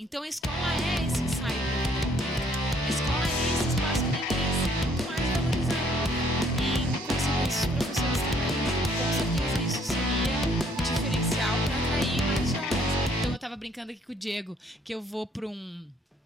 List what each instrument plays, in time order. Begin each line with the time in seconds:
0.44 picked electric bass E1, distorted electric guitar E2 B2 E3, string section B3 G4 E5 B5, kick, ride bell
0.78 picked electric bass G1, distorted electric guitar G2 D3 G3, snare, ride bell
0.97 picked electric bass E1, distorted electric guitar E2 B2, kick
1.14 picked electric bass E1, distorted electric guitar E2 B2, kick, ride bell
1.32 picked electric bass E1, distorted electric guitar E2 B2, kick
1.48 picked electric bass C2, distorted electric guitar C3 G3 C4, string section C4 G5 C6, snare, ride bell
1.85 kick, ride bell
2.02 picked electric bass E1, distorted electric guitar E2 B2, string section B3 E5 B5, kick
2.18 picked electric bass D2, distorted electric guitar D3 A3 D4, snare, ride bell
2.36 picked electric bass C2, distorted electric guitar C3 G3 C4, string section C4 G5 C6, kick
2.54 ride bell
2.72 picked electric bass D2, distorted electric guitar D3 A3 D4, string section D4 A4 A5 D6, kick
2.90 snare
3.06 picked electric bass B1, distorted electric guitar B2 F#3 B3, string section B4, floor tom
3.10 string section E4 G5 B5
3.25 distorted electric guitar E2 B2 E3, string section E4 B4 F#5 G5, kick, crash
3.59 picked electric bass E1, distorted electric guitar E2 B2, snare, crash
3.78 picked electric bass G1, distorted electric guitar G2 D3 G3, kick
3.95 picked electric bass E1, distorted electric guitar E2 B2, kick, crash
4.12 muted picked electric bass stroke, muted overdriven electric guitar stroke, muted distorted electric guitar stroke
4.30 picked electric bass F#1, distorted electric guitar F#2 C#3 F#3, string section F#3 C#4, snare, crash
4.34 string section F#4
4.64 picked electric bass A1, distorted electric guitar A2 E3 A3, string section E3 B3 G4, kick, crash
4.82 picked electric bass E1, distorted electric guitar E2 B2, kick
4.99 snare, crash
5.18 picked electric bass B1, distorted electric guitar B2 F#3 B3, kick
5.35 picked electric bass E1, distorted electric guitar E2 B2, kick, crash
5.52 picked electric bass E1, distorted electric guitar E2 B2, kick
5.70 picked electric bass E1, distorted electric guitar E2 B2 E3, snare, crash
6.05 picked electric bass E1, distorted electric guitar E2 B2 E3, kick, crash
6.40 picked electric bass E1, distorted electric guitar E2 B2, snare, crash
6.58 picked electric bass G1, distorted electric guitar G2 D3 G3, kick
6.75 picked electric bass E1, distorted electric guitar E2 B2, kick, crash
6.93 muted picked electric bass stroke, muted distorted electric guitar stroke, muted overdriven electric guitar stroke
7.09 picked electric bass F#1, distorted electric guitar F#2 C#3 F#3, string section F#3 C#4 F#5, snare, crash
7.45 distorted electric guitar A2 E3 A3, string section E3 B3 G4, kick, crash
7.63 picked electric bass E1, distorted electric guitar E2 B2, kick
7.81 snare, crash
7.97 picked electric bass B1, distorted electric guitar B2 F#3 B3, kick
8.13 picked electric bass F#1, distorted electric guitar F#2 C#3 F#3, kick, crash
8.31 picked electric bass E1, distorted electric guitar E2 B2 E3, kick
8.48 picked electric bass D2, distorted electric guitar D3 A3 D4, snare, crash
8.65 picked electric bass F#1, distorted electric guitar F#2 C#3 F#3, snare
8.84 picked electric bass A1, distorted electric guitar A2 E3 A3, string section A3 E4 B4 A5, kick, crash
9.17 picked electric bass A1, distorted electric guitar A2 E3, snare, crash
9.37 picked electric bass C2, distorted electric guitar C3 G3 C4, kick
9.55 picked electric bass A1, distorted electric guitar A2 E3, kick, crash
9.71 muted picked electric bass stroke, muted distorted electric guitar stroke, muted overdriven electric guitar stroke
9.89 picked electric bass B1, distorted electric guitar B2 F#3 B3, string section B3 F#4 B5, snare, crash
10.24 picked electric bass D2, distorted electric guitar D3 A3 D4, string section A3 E4 A5, kick, crash
10.43 picked electric bass A1, distorted electric guitar A2 E3, kick
10.61 snare, crash
10.79 picked electric bass E2, distorted electric guitar E3 B3 E4, kick
10.96 picked electric bass A1, distorted electric guitar A2 E3, kick, crash
11.14 picked electric bass A1, distorted electric guitar A2 E3, kick
11.31 picked electric bass A1, distorted electric guitar A2 E3 A3, snare, crash
11.65 picked electric bass E1, distorted electric guitar E2 B2 E3, string section E3 B3 F#4 G4, kick, crash
12.01 picked electric bass E1, distorted electric guitar E2 B2, snare, crash
12.18 picked electric bass G1, distorted electric guitar G2 D3 G3, kick
12.36 picked electric bass E1, distorted electric guitar E2 B2, kick, crash
12.53 muted picked electric bass stroke, muted distorted electric guitar stroke, muted overdriven electric guitar stroke
12.70 picked electric bass F#1, distorted electric guitar F#2 C#3 F#3, string section F#3 C#4 F#5, snare, crash
13.02 picked electric bass A1, distorted electric guitar A2 E3, string section E3 B3 G4
13.06 distorted electric guitar A3, kick, crash
13.23 picked electric bass E1, distorted electric guitar E2 B2, kick